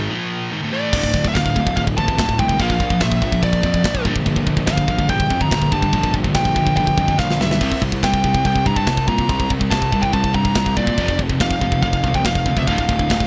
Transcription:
0.09 A#2 F3 A#3
0.51 G#2 D#3
0.61 D2 A2
0.72 A2 E3 A3 D5
0.93 D1 D2 A2 D3, kick, crash
1.03 D2 A2, kick
1.14 D1 D2 A2, kick
1.24 D2 A2, kick
1.28 E5
1.34 D1 D2 A2 F5, kick, snare, crash
1.46 kick
1.55 D1 D2 A2, kick
1.65 D2 A2, kick
1.76 D1 D2 A2 F5, kick, crash
1.87 kick
1.97 A1 D2 A2 A5, kick
2.07 D2 A2, kick
2.18 D1 D2 A2, kick, snare, crash
2.29 kick
2.39 C2 D2 A2 G5, kick
2.49 D2 A2, kick
2.59 A#1 A#2 F3 A#3 F5, kick, crash
2.70 A#2 F3, kick
2.80 A#1 A#2 F3, kick
2.90 A#2 F3, kick
3.00 A#1 A#2 F3 E5, kick, snare, crash
3.12 kick
3.22 A#1 A#2 F3, kick
3.32 A#2 F3, kick
3.43 A#1 A#2 F3 D5, kick, crash
3.53 kick
3.63 F2 A#2 F3, kick
3.74 A#2 F3, kick
3.84 A#1 A#2 F3, kick, snare, crash
3.95 kick
4.05 A#1 G2 D3 G3, kick
4.16 G2 D3, kick
4.26 A#1 G2 D3, kick, crash
4.36 G2 D3, kick
4.46 A#1 G2 D3, kick
4.56 G2 D3, kick
4.67 A#1 G2 D3 F5, kick, snare, crash
4.78 kick
4.87 A#1 G2 D3, kick
4.99 G2 D3, kick
5.09 A#1 G2 D3 G5, kick, crash
5.20 kick
5.30 F2 G2 D3, kick
5.41 G2 D3 A#5, kick
5.51 A#1 G2 D3, kick, snare, crash
5.62 kick
5.72 G2 D3 G3 A5, kick
5.82 G2 D3, kick
5.93 A#1 G2 D3, kick, crash
6.03 G2 D3, kick
6.14 A#1 G2 D3, kick
6.24 G2 D3, kick
6.34 A#1 G2 D3 G5, kick, snare, crash
6.45 kick
6.55 A#1 G2 D3, kick
6.66 G2 D3, kick
6.76 A#1 G2 D3 G5, kick, crash
6.87 kick
6.98 F2 G2 D3, kick
7.08 G2 D3, kick
7.19 A#1 G2 D3 F5, kick, snare
7.31 snare
7.40 B1 G2 D3 E5, snare
7.51 G2 D3, snare
7.61 C2 C3 G3 C4, kick, crash
7.71 C3 G3, kick
7.82 C2 C3 G3, kick
7.92 C3 G3, kick
8.02 C2 C3 G3 G5, kick, snare, crash
8.14 kick
8.24 C2 C3 G3, kick
8.33 C3 G3, kick
8.44 C2 C3 G3 G5, kick, crash
8.56 kick
8.65 G2 C3 G3 A#5, kick
8.76 C3 G3 A5, kick
8.87 C2 C3 G3, kick, snare, crash
8.97 kick
9.08 A#2 C3 G3 A#5, kick
9.18 C3 G3, kick
9.29 C2 C3 G3 C4, kick, crash
9.39 C3 G3, kick
9.50 C2 C3 G3, kick
9.60 C3 G3, kick
9.71 C2 C3 G3 A5, kick, snare, crash
9.82 kick
9.92 C2 C3 G3, kick
10.02 C3 G3 G5, kick
10.13 C2 C3 G3 A5, kick, crash
10.24 kick
10.34 G2 C3 G3 A#5, kick
10.45 C3 G3, kick
10.55 C2 C3 G3, kick, snare, crash
10.66 kick
10.77 A#2 C3 G3 D5, kick
10.87 C3 G3, kick
10.97 F1 F2 C3 F3, kick, crash
11.08 F2 C3, kick
11.19 F1 F2 C3, kick
11.30 F2 C3, kick
11.40 F1 F2 C3 F5, kick, snare, crash
11.51 kick
11.61 F1 F2 C3, kick
11.72 F2 C3, kick
11.82 F1 F2 C3 F5, kick, crash
11.93 kick
12.03 C2 F2 C3, kick
12.14 F2 C3 G5, kick
12.25 F1 F2 C3 F5, kick, snare, crash
12.35 kick
12.46 D2 F2 C3, kick
12.57 F2 C3 E5, kick
12.67 D1 D2 A2 D3 F5, kick, crash
12.78 D2 A2, kick
12.89 D1 D2 A2, kick
12.99 D2 A2, kick
13.09 D1 D2 A2, kick, snare, crash
13.20 kick

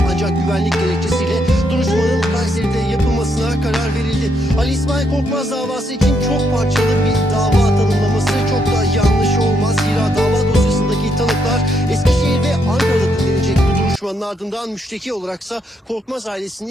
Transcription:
Already playing: E2 G4
0.00 G4
0.36 C4
0.72 G4 A4, clap
1.10 E2 C4 B4
1.48 E2 G3 C5, kick
1.86 C4 A4
2.23 G3, clap
2.61 C2 C4 G4
2.99 D2 D3, kick
3.37 C4, tambourine
3.75 G4, clap
4.13 D2 C4, tambourine
4.50 D2 A3, kick
4.88 C4, tambourine
5.26 A3
5.63 C4
6.01 G1 G2 G4 B4, kick, tambourine
6.20 B3, tambourine
6.39 D4, tambourine
6.58 B3
6.76 D4 A4, clap, tambourine
6.95 B3
7.14 G1 D4, tambourine
7.33 B3
7.52 G1 G2 G4, kick, tambourine
7.71 B3
7.90 D4 F4, tambourine
8.08 B3
8.27 D4 G4, clap, tambourine
8.46 B3
8.65 F1 D4 G4, tambourine
8.84 B3, tambourine
9.03 G1 G2 G4, kick, tambourine
9.22 B3, tambourine
9.41 D4, tambourine
9.60 B3
9.78 D4, clap, tambourine
9.98 B3
10.17 G1 D4 A4, tambourine
10.36 B3, tambourine
10.54 G1 G2 G4 B4, kick, tambourine
10.74 B3
10.92 D4, tambourine
11.11 B3, tambourine
11.29 D4, clap, tambourine
11.49 B3
11.67 D4, tambourine
11.87 B3, tambourine
12.05 F1 F2 F4 B4, kick, tambourine
12.25 A3, tambourine
12.43 C4, tambourine
12.62 A3
12.80 C4 A4, clap, tambourine
12.99 A3
13.18 F1 C4, tambourine
13.38 A3, tambourine
13.56 F1 F2 F4 G4, kick, tambourine
13.75 A3

